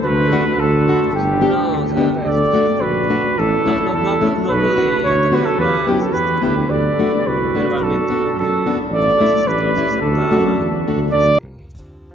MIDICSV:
0, 0, Header, 1, 5, 480
1, 0, Start_track
1, 0, Key_signature, 2, "major"
1, 0, Tempo, 556070
1, 12, Time_signature, 2, 2, 24, 8
1, 9829, End_track
2, 0, Start_track
2, 0, Title_t, "Flugelhorn"
2, 0, Program_c, 0, 56
2, 34, Note_on_c, 0, 71, 94
2, 516, Note_on_c, 0, 69, 90
2, 529, Note_off_c, 0, 71, 0
2, 982, Note_off_c, 0, 69, 0
2, 992, Note_on_c, 0, 67, 78
2, 1679, Note_off_c, 0, 67, 0
2, 1946, Note_on_c, 0, 74, 99
2, 2424, Note_on_c, 0, 71, 88
2, 2436, Note_off_c, 0, 74, 0
2, 2922, Note_on_c, 0, 69, 99
2, 2935, Note_off_c, 0, 71, 0
2, 3392, Note_off_c, 0, 69, 0
2, 3401, Note_on_c, 0, 69, 90
2, 3731, Note_off_c, 0, 69, 0
2, 3880, Note_on_c, 0, 71, 102
2, 4310, Note_off_c, 0, 71, 0
2, 4353, Note_on_c, 0, 73, 95
2, 4611, Note_on_c, 0, 71, 78
2, 4623, Note_off_c, 0, 73, 0
2, 4707, Note_on_c, 0, 69, 86
2, 4720, Note_off_c, 0, 71, 0
2, 4813, Note_off_c, 0, 69, 0
2, 4833, Note_on_c, 0, 71, 97
2, 5058, Note_off_c, 0, 71, 0
2, 5074, Note_on_c, 0, 67, 69
2, 5193, Note_on_c, 0, 69, 73
2, 5206, Note_off_c, 0, 67, 0
2, 5289, Note_on_c, 0, 71, 96
2, 5302, Note_off_c, 0, 69, 0
2, 5545, Note_off_c, 0, 71, 0
2, 5562, Note_on_c, 0, 71, 74
2, 5781, Note_on_c, 0, 74, 88
2, 5794, Note_off_c, 0, 71, 0
2, 6276, Note_on_c, 0, 71, 83
2, 6289, Note_off_c, 0, 74, 0
2, 6755, Note_on_c, 0, 69, 86
2, 6768, Note_off_c, 0, 71, 0
2, 7227, Note_off_c, 0, 69, 0
2, 7240, Note_on_c, 0, 69, 81
2, 7570, Note_off_c, 0, 69, 0
2, 7718, Note_on_c, 0, 74, 104
2, 8177, Note_on_c, 0, 71, 89
2, 8190, Note_off_c, 0, 74, 0
2, 8640, Note_off_c, 0, 71, 0
2, 8645, Note_on_c, 0, 69, 85
2, 9347, Note_off_c, 0, 69, 0
2, 9604, Note_on_c, 0, 74, 123
2, 9829, Note_off_c, 0, 74, 0
2, 9829, End_track
3, 0, Start_track
3, 0, Title_t, "Clarinet"
3, 0, Program_c, 1, 71
3, 24, Note_on_c, 1, 66, 81
3, 528, Note_off_c, 1, 66, 0
3, 528, Note_on_c, 1, 66, 69
3, 988, Note_off_c, 1, 66, 0
3, 1005, Note_on_c, 1, 62, 75
3, 1686, Note_off_c, 1, 62, 0
3, 1952, Note_on_c, 1, 69, 88
3, 2434, Note_on_c, 1, 66, 72
3, 2447, Note_off_c, 1, 69, 0
3, 2918, Note_on_c, 1, 64, 76
3, 2931, Note_off_c, 1, 66, 0
3, 3390, Note_off_c, 1, 64, 0
3, 3395, Note_on_c, 1, 64, 65
3, 3728, Note_off_c, 1, 64, 0
3, 3883, Note_on_c, 1, 66, 81
3, 4311, Note_off_c, 1, 66, 0
3, 4359, Note_on_c, 1, 66, 68
3, 4624, Note_on_c, 1, 67, 60
3, 4637, Note_off_c, 1, 66, 0
3, 4727, Note_on_c, 1, 66, 65
3, 4740, Note_off_c, 1, 67, 0
3, 4823, Note_off_c, 1, 66, 0
3, 4842, Note_on_c, 1, 67, 79
3, 5063, Note_off_c, 1, 67, 0
3, 5100, Note_on_c, 1, 64, 60
3, 5209, Note_on_c, 1, 66, 57
3, 5222, Note_off_c, 1, 64, 0
3, 5317, Note_on_c, 1, 67, 64
3, 5330, Note_off_c, 1, 66, 0
3, 5558, Note_off_c, 1, 67, 0
3, 5576, Note_on_c, 1, 67, 60
3, 5794, Note_on_c, 1, 69, 77
3, 5807, Note_off_c, 1, 67, 0
3, 6288, Note_on_c, 1, 66, 73
3, 6301, Note_off_c, 1, 69, 0
3, 6768, Note_off_c, 1, 66, 0
3, 6768, Note_on_c, 1, 66, 86
3, 7234, Note_off_c, 1, 66, 0
3, 7246, Note_on_c, 1, 66, 62
3, 7573, Note_off_c, 1, 66, 0
3, 7728, Note_on_c, 1, 69, 78
3, 8196, Note_on_c, 1, 67, 65
3, 8209, Note_off_c, 1, 69, 0
3, 8661, Note_off_c, 1, 67, 0
3, 8672, Note_on_c, 1, 66, 73
3, 9360, Note_off_c, 1, 66, 0
3, 9829, End_track
4, 0, Start_track
4, 0, Title_t, "Steel-string acoustic guitar"
4, 0, Program_c, 2, 25
4, 272, Note_on_c, 2, 57, 61
4, 279, Note_on_c, 2, 62, 56
4, 283, Note_on_c, 2, 66, 69
4, 370, Note_off_c, 2, 57, 0
4, 374, Note_off_c, 2, 62, 0
4, 375, Note_off_c, 2, 66, 0
4, 757, Note_on_c, 2, 57, 60
4, 760, Note_on_c, 2, 62, 56
4, 768, Note_on_c, 2, 66, 59
4, 852, Note_off_c, 2, 57, 0
4, 854, Note_off_c, 2, 62, 0
4, 858, Note_off_c, 2, 66, 0
4, 1219, Note_on_c, 2, 59, 54
4, 1223, Note_on_c, 2, 62, 59
4, 1228, Note_on_c, 2, 67, 61
4, 1322, Note_off_c, 2, 59, 0
4, 1323, Note_off_c, 2, 62, 0
4, 1326, Note_off_c, 2, 67, 0
4, 1700, Note_on_c, 2, 59, 61
4, 1703, Note_on_c, 2, 62, 61
4, 1704, Note_on_c, 2, 67, 75
4, 1804, Note_off_c, 2, 59, 0
4, 1804, Note_off_c, 2, 62, 0
4, 1806, Note_off_c, 2, 67, 0
4, 2188, Note_on_c, 2, 57, 55
4, 2194, Note_on_c, 2, 62, 50
4, 2199, Note_on_c, 2, 66, 60
4, 2291, Note_off_c, 2, 57, 0
4, 2294, Note_off_c, 2, 62, 0
4, 2296, Note_off_c, 2, 66, 0
4, 2674, Note_on_c, 2, 57, 57
4, 2679, Note_on_c, 2, 62, 50
4, 2680, Note_on_c, 2, 66, 61
4, 2775, Note_off_c, 2, 57, 0
4, 2776, Note_off_c, 2, 62, 0
4, 2778, Note_off_c, 2, 66, 0
4, 3157, Note_on_c, 2, 57, 66
4, 3164, Note_on_c, 2, 61, 48
4, 3168, Note_on_c, 2, 64, 62
4, 3258, Note_off_c, 2, 57, 0
4, 3262, Note_off_c, 2, 61, 0
4, 3262, Note_off_c, 2, 64, 0
4, 3635, Note_on_c, 2, 57, 58
4, 3642, Note_on_c, 2, 64, 65
4, 3643, Note_on_c, 2, 61, 52
4, 3736, Note_off_c, 2, 57, 0
4, 3738, Note_off_c, 2, 61, 0
4, 3739, Note_off_c, 2, 64, 0
4, 4115, Note_on_c, 2, 59, 58
4, 4119, Note_on_c, 2, 62, 61
4, 4125, Note_on_c, 2, 66, 72
4, 4212, Note_off_c, 2, 59, 0
4, 4213, Note_off_c, 2, 62, 0
4, 4217, Note_off_c, 2, 66, 0
4, 4589, Note_on_c, 2, 59, 53
4, 4594, Note_on_c, 2, 62, 49
4, 4598, Note_on_c, 2, 66, 59
4, 4687, Note_off_c, 2, 59, 0
4, 4689, Note_off_c, 2, 62, 0
4, 4691, Note_off_c, 2, 66, 0
4, 5069, Note_on_c, 2, 59, 60
4, 5072, Note_on_c, 2, 64, 54
4, 5079, Note_on_c, 2, 67, 64
4, 5167, Note_off_c, 2, 59, 0
4, 5168, Note_off_c, 2, 64, 0
4, 5172, Note_off_c, 2, 67, 0
4, 5540, Note_on_c, 2, 59, 60
4, 5549, Note_on_c, 2, 64, 47
4, 5554, Note_on_c, 2, 67, 55
4, 5644, Note_off_c, 2, 59, 0
4, 5649, Note_off_c, 2, 64, 0
4, 5650, Note_off_c, 2, 67, 0
4, 6035, Note_on_c, 2, 57, 55
4, 6039, Note_on_c, 2, 62, 51
4, 6045, Note_on_c, 2, 66, 56
4, 6135, Note_off_c, 2, 57, 0
4, 6136, Note_off_c, 2, 62, 0
4, 6140, Note_off_c, 2, 66, 0
4, 6515, Note_on_c, 2, 57, 50
4, 6522, Note_on_c, 2, 62, 53
4, 6530, Note_on_c, 2, 66, 54
4, 6616, Note_off_c, 2, 57, 0
4, 6620, Note_off_c, 2, 62, 0
4, 6624, Note_off_c, 2, 66, 0
4, 6992, Note_on_c, 2, 59, 58
4, 6997, Note_on_c, 2, 62, 51
4, 7005, Note_on_c, 2, 66, 64
4, 7094, Note_off_c, 2, 59, 0
4, 7097, Note_off_c, 2, 62, 0
4, 7101, Note_off_c, 2, 66, 0
4, 7477, Note_on_c, 2, 59, 58
4, 7482, Note_on_c, 2, 62, 54
4, 7484, Note_on_c, 2, 66, 60
4, 7576, Note_off_c, 2, 59, 0
4, 7576, Note_off_c, 2, 62, 0
4, 7578, Note_off_c, 2, 66, 0
4, 7946, Note_on_c, 2, 57, 71
4, 7951, Note_on_c, 2, 62, 55
4, 7954, Note_on_c, 2, 64, 68
4, 8048, Note_off_c, 2, 57, 0
4, 8050, Note_off_c, 2, 62, 0
4, 8051, Note_off_c, 2, 64, 0
4, 8431, Note_on_c, 2, 57, 57
4, 8435, Note_on_c, 2, 61, 55
4, 8444, Note_on_c, 2, 64, 68
4, 8528, Note_off_c, 2, 57, 0
4, 8530, Note_off_c, 2, 61, 0
4, 8535, Note_off_c, 2, 64, 0
4, 8901, Note_on_c, 2, 57, 61
4, 8907, Note_on_c, 2, 62, 52
4, 8909, Note_on_c, 2, 66, 62
4, 9004, Note_off_c, 2, 57, 0
4, 9005, Note_off_c, 2, 62, 0
4, 9007, Note_off_c, 2, 66, 0
4, 9389, Note_on_c, 2, 57, 64
4, 9390, Note_on_c, 2, 62, 55
4, 9394, Note_on_c, 2, 66, 62
4, 9488, Note_off_c, 2, 57, 0
4, 9488, Note_off_c, 2, 62, 0
4, 9490, Note_off_c, 2, 66, 0
4, 9829, End_track
5, 0, Start_track
5, 0, Title_t, "Tuba"
5, 0, Program_c, 3, 58
5, 19, Note_on_c, 3, 38, 89
5, 328, Note_off_c, 3, 38, 0
5, 489, Note_on_c, 3, 38, 84
5, 800, Note_off_c, 3, 38, 0
5, 962, Note_on_c, 3, 31, 82
5, 1275, Note_off_c, 3, 31, 0
5, 1448, Note_on_c, 3, 38, 76
5, 1762, Note_off_c, 3, 38, 0
5, 1941, Note_on_c, 3, 38, 83
5, 2105, Note_off_c, 3, 38, 0
5, 2425, Note_on_c, 3, 34, 69
5, 2736, Note_off_c, 3, 34, 0
5, 2902, Note_on_c, 3, 33, 87
5, 3068, Note_off_c, 3, 33, 0
5, 3395, Note_on_c, 3, 40, 65
5, 3700, Note_off_c, 3, 40, 0
5, 3871, Note_on_c, 3, 35, 90
5, 4030, Note_off_c, 3, 35, 0
5, 4343, Note_on_c, 3, 38, 78
5, 4648, Note_off_c, 3, 38, 0
5, 4814, Note_on_c, 3, 40, 81
5, 4977, Note_off_c, 3, 40, 0
5, 5064, Note_on_c, 3, 42, 75
5, 5266, Note_off_c, 3, 42, 0
5, 5282, Note_on_c, 3, 40, 69
5, 5515, Note_off_c, 3, 40, 0
5, 5541, Note_on_c, 3, 38, 72
5, 5747, Note_off_c, 3, 38, 0
5, 5773, Note_on_c, 3, 38, 77
5, 5940, Note_off_c, 3, 38, 0
5, 6251, Note_on_c, 3, 36, 64
5, 6567, Note_off_c, 3, 36, 0
5, 6731, Note_on_c, 3, 35, 84
5, 6899, Note_off_c, 3, 35, 0
5, 7209, Note_on_c, 3, 42, 62
5, 7522, Note_off_c, 3, 42, 0
5, 7684, Note_on_c, 3, 33, 84
5, 7852, Note_off_c, 3, 33, 0
5, 8165, Note_on_c, 3, 33, 77
5, 8477, Note_off_c, 3, 33, 0
5, 8645, Note_on_c, 3, 38, 92
5, 8812, Note_off_c, 3, 38, 0
5, 8912, Note_on_c, 3, 42, 77
5, 9110, Note_off_c, 3, 42, 0
5, 9137, Note_on_c, 3, 40, 58
5, 9363, Note_off_c, 3, 40, 0
5, 9392, Note_on_c, 3, 38, 74
5, 9591, Note_off_c, 3, 38, 0
5, 9611, Note_on_c, 3, 38, 83
5, 9776, Note_off_c, 3, 38, 0
5, 9829, End_track
0, 0, End_of_file